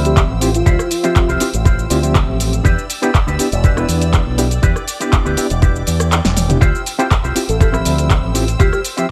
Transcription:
Already playing: D2 F3 C4 E4 F4 G4 C5 E5 G5 B5 E6
0.05 G4, closed hi-hat, cabasa
0.17 kick, clap, closed hi-hat, cabasa
0.30 A1
0.41 C4 E4 F4 G4, open hi-hat, cabasa
0.54 F4, closed hi-hat, cabasa
0.66 D2 E4 F4 G4 C5, kick, closed hi-hat, cabasa
0.79 cross-stick, cabasa
0.91 F4, open hi-hat, cabasa
1.03 F3 C4 E4 F4 G4 C5 E5, closed hi-hat, cabasa
1.16 kick, clap, closed hi-hat, cabasa
1.28 C2 E4 F4 G4 C5, cabasa
1.40 C4 E4 F4 G4, open hi-hat, cabasa
1.54 A1, closed hi-hat, cabasa
1.65 E4 F4 G4 C5, kick, closed hi-hat, cabasa
1.79 cabasa
1.90 D2 C4 E4 F4 G4, open hi-hat, cabasa
2.03 F3 C4 G4 E5, closed hi-hat, cabasa
2.15 kick, clap, closed hi-hat, cabasa
2.28 A1
2.40 open hi-hat, cabasa
2.53 closed hi-hat, cabasa
2.64 E2 D4 E4 G4 B4 D5 G5 E6, kick, closed hi-hat, cabasa
2.79 cabasa
2.90 open hi-hat, cabasa
3.02 B3 D4 E4 G4 B4, closed hi-hat, cabasa
3.14 kick, clap, closed hi-hat, cabasa
3.27 D2 D4 E4 G4 B4, cabasa
3.39 B3 D4 E4 G4, muted fingered electric bass stroke, open hi-hat, cabasa
3.52 E1, closed hi-hat, cabasa
3.63 D4 E4 G4 B4, kick, closed hi-hat, cabasa
3.76 B3 D4 E4 B4, cross-stick, cabasa
3.89 E2, open hi-hat, cabasa
4.01 closed hi-hat, cabasa
4.13 kick, clap, closed hi-hat, cabasa
4.27 B1
4.38 B3 D4 E4 G4, open hi-hat, cabasa
4.51 closed hi-hat, cabasa
4.62 E2 D4 E4 G4 B4 D6, kick, closed hi-hat, cabasa
4.76 cross-stick, cabasa
4.88 open hi-hat, cabasa
5.00 B3 D4 E4 G4 B4, closed hi-hat, cabasa
5.12 kick, clap, closed hi-hat, cabasa
5.25 D2 D4 E4 G4 B4, cabasa
5.37 B3 D4 E4 G4, muted fingered electric bass stroke, open hi-hat, cabasa
5.50 E1, closed hi-hat, cabasa
5.62 D4 E4 G4 B4, kick, closed hi-hat, cabasa
5.76 cabasa
5.87 E2, open hi-hat, cabasa
6.00 cross-stick, closed hi-hat, cabasa
6.12 clap, closed hi-hat, cabasa
6.25 E1, snare, cabasa
6.37 open hi-hat, mid tom, cabasa
6.49 B3 D4 E4 G4, closed hi-hat, mid tom, cabasa
6.61 D2 E4 F4 G4 C5 E6, kick, closed hi-hat, cabasa
6.75 cabasa
6.86 open hi-hat, cabasa
6.98 C4 E4 F4 G4 C5, closed hi-hat, cabasa
7.11 kick, clap, closed hi-hat, cabasa
7.23 C2 E4 F4 G4 C5, cabasa
7.35 C4 E4 F4 G4, muted fingered electric bass stroke, open hi-hat, cabasa
7.49 A1 A4, closed hi-hat, cabasa
7.60 E4 F4 G4 A4 C5, kick, closed hi-hat, cabasa
7.72 F3 C4 E5 B5, cross-stick, cabasa
7.85 D2, open hi-hat, cabasa
7.98 closed hi-hat, cabasa
8.10 kick, clap, closed hi-hat, cabasa
8.23 A1
8.34 C4 E4 F4 G4, open hi-hat, cabasa
8.48 closed hi-hat, cabasa
8.59 D2 E4 F4 G4 C5, kick, closed hi-hat, cabasa
8.73 G4, cross-stick, cabasa
8.85 open hi-hat, cabasa
8.97 F3 C4 E4 F4 G4 C5 E5, closed hi-hat, cabasa

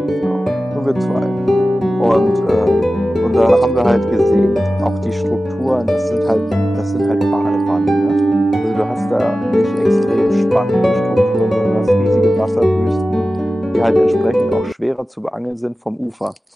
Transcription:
Already playing: D3 C#4 D4 F#4
0.08 A4
0.22 F#3
0.46 B2 D5
0.71 D4
0.95 F#3
1.16 D4
1.37 C#4
1.48 G4
1.58 D4
1.81 F#3 F#4
2.04 D4
2.15 G4
2.26 F#3
2.49 E2 A4
2.67 G4
2.71 E4
2.82 B4
2.94 G3
3.15 E4 A4
3.34 G4
3.40 D4
3.49 B4
3.60 E4
3.84 G3 A4
4.08 E4
4.19 G4
4.32 G3
4.56 F#2 D5
4.79 D4
5.03 A4
5.24 D4
5.45 C#4
5.67 D4
5.88 A4 D5
6.10 D4
6.30 A3
6.51 G2 E5
6.74 D4
6.99 G4
7.21 D4 A5
7.45 C#4
7.66 D4
7.87 G4 G5
8.09 D4
8.32 G3
8.53 A2 F#5
8.74 C#4
8.97 G3
9.20 C#4 E5
9.42 B3
9.53 A4
9.64 C#4
9.85 G3 G4
10.08 C#4
10.18 A4
10.29 G3
10.51 B2 B4
10.69 A4
10.73 F#3
10.84 C#5
10.95 F#3 D4
11.17 A2 B4
11.34 A4
11.40 F#3
11.51 C#5
11.65 F#3 D4
11.88 G2 B4
12.06 A4
12.12 A3
12.23 A4
12.36 A3 C#4
12.62 F#2 F#4
12.86 D4
13.13 A3
13.39 D4
13.63 C#4
13.75 A4
13.88 D4
13.95 F#4
14.13 A3 G4
14.34 B4
14.39 D4
14.52 A4
14.66 A3

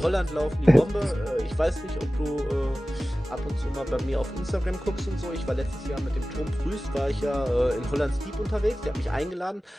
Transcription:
Already playing: B2 D#3 G#3 C#4 G#4 D#5 G#5
0.02 G#3, kick, snare, closed hi-hat
0.15 G#1 G#4, closed hi-hat
0.27 B4, open hi-hat
0.40 G#1 G#3, closed hi-hat
0.52 G#3, kick, closed hi-hat
0.65 G#1 B3, closed hi-hat
0.77 G#3, open hi-hat
0.89 G#1 G#4, closed hi-hat
1.02 B4, kick, snare, closed hi-hat
1.14 G#2 G#3, closed hi-hat
1.26 G#3, open hi-hat
1.39 G#1 B3, closed hi-hat
1.51 G#3, kick, closed hi-hat
1.64 D#2 G#4, closed hi-hat
1.76 D#4, open hi-hat
1.89 G#1 D#4, closed hi-hat
2.01 B3, kick, snare, closed hi-hat
2.13 G#1 B3, closed hi-hat
2.26 B3, open hi-hat
2.38 G#1 G#4, closed hi-hat
2.50 C#3 E3 C#4 E4 G#4 A#4, kick, closed hi-hat, ride
2.63 G#1 G#3, closed hi-hat
2.75 G#3, open hi-hat
2.88 G#1 C#4, closed hi-hat
3.00 D#4, kick, snare, closed hi-hat, ride
3.12 G#2 E4, closed hi-hat
3.25 G#4, open hi-hat
3.37 G#1 G#3, closed hi-hat
3.49 G#3 A#4 E6, kick, closed hi-hat, ride
3.62 D#2 C#4, closed hi-hat
3.74 D#4, open hi-hat
3.87 G#1 E4, closed hi-hat
3.99 G#4, kick, snare, closed hi-hat, ride
4.12 G#1 G#3, closed hi-hat
4.24 G#3, open hi-hat
4.36 G#1 C#4, closed hi-hat
4.49 D#4, kick, closed hi-hat, ride
4.61 G#1 E4, closed hi-hat
4.74 G#4, open hi-hat
4.86 G#1 G#3, closed hi-hat
4.98 G#3, kick, snare, closed hi-hat, ride
5.11 G#2 C#4, closed hi-hat
5.23 D#4, open hi-hat
5.36 G#1 E4, closed hi-hat
5.48 G#4, kick, closed hi-hat, ride
5.60 D#2 G#3, closed hi-hat
5.73 G#3, open hi-hat
5.85 G#1 C#4, closed hi-hat
5.97 D#4, kick, snare, closed hi-hat, ride
6.10 G#1 E4, closed hi-hat
6.22 G#4, open hi-hat
6.35 G#1 G#3, closed hi-hat
6.47 G#3 G#4, kick, closed hi-hat, ride
6.59 G#1 C#4, closed hi-hat
6.72 D#4, open hi-hat
6.84 G#1 E4, closed hi-hat
6.97 G#4, kick, snare, closed hi-hat, ride
7.09 G#2 G#3, closed hi-hat
7.21 G#3, open hi-hat
7.34 G#1 C#4, closed hi-hat
7.46 D#4 E4, kick, closed hi-hat, ride
7.59 D#2 E4, closed hi-hat
7.71 G#4, open hi-hat
7.83 G#1 G#3, closed hi-hat
7.96 G#3, kick, snare, closed hi-hat, ride
8.08 G#1 C#4, closed hi-hat
8.21 D#4, open hi-hat
8.33 G#1 E4, closed hi-hat
8.45 G#4, kick, closed hi-hat, ride
8.58 G#1 G#3, closed hi-hat
8.70 G#3, open hi-hat
8.83 G#1 C#4, closed hi-hat
8.95 D#4, kick, snare, closed hi-hat, ride
9.08 G#2 E4, closed hi-hat
9.20 G#4, open hi-hat

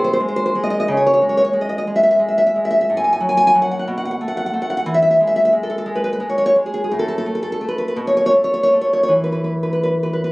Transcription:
Already playing: C3
0.04 C5
0.13 C5
0.20 G#3
0.28 C5
0.36 C5
0.46 C5
0.55 G#3
0.63 D#5
0.70 D#5
0.80 D#5
0.88 C#3
0.97 C#5
1.06 C#5
1.14 C#5
1.22 G#3
1.29 C#5
1.37 C#5
1.45 C#5
1.53 G#3
1.61 D#5
1.69 D#5
1.78 D#5
1.87 G#3
1.96 E5
2.03 E5
2.11 E5
2.19 G#3
2.28 E5
2.38 E5
2.47 E5
2.56 G#3
2.65 E5
2.71 E5
2.81 E5
2.90 A2
2.97 G#5
3.04 G#5
3.13 G#5
3.20 F#3
3.29 G#5
3.37 G#5
3.47 G#5
3.55 F#3
3.62 F#5
3.71 F#5
3.79 F#5
3.88 B2
3.98 F#5
4.05 F#5
4.11 F#5
4.21 A3
4.28 F#5
4.37 F#5
4.46 F#5
4.53 A3
4.62 F#5
4.70 F#5
4.77 F#5
4.86 E3
4.94 E5
5.02 E5
5.11 E5
5.20 G#3
5.27 E5
5.36 E5
5.45 E5
5.53 G#3
5.63 A4
5.70 A4
5.78 A4
5.86 G#3
5.95 B4
6.04 B4
6.13 B4
6.20 G#3
6.29 C#5
6.38 C#5
6.46 C#5
6.56 G#3
6.66 G#4
6.74 G#4
6.84 G#4
6.91 A2
6.99 A4
7.08 A4
7.18 A4
7.26 A3
7.35 A4
7.43 A4
7.52 A4
7.61 A3
7.68 B4
7.78 B4
7.88 B4
7.96 B2
8.07 C#5
8.17 C#5
8.26 C#5
8.34 A3
8.44 C#5
8.54 C#5
8.63 C#5
8.73 A3
8.81 C#5
8.93 C#5
9.03 C#5
9.08 E3
9.24 B4
9.32 B4
9.44 B4
9.63 B4
9.73 B4
9.83 B4
10.03 B4
10.13 B4
10.24 B4

